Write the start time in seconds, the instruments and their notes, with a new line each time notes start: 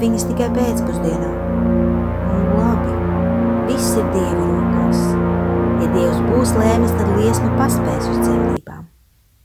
Already playing: synth drone A#1 F2, ambient pad A#3 F4 C5 C#5, singing bowl C6
2.75 ambient pad A#4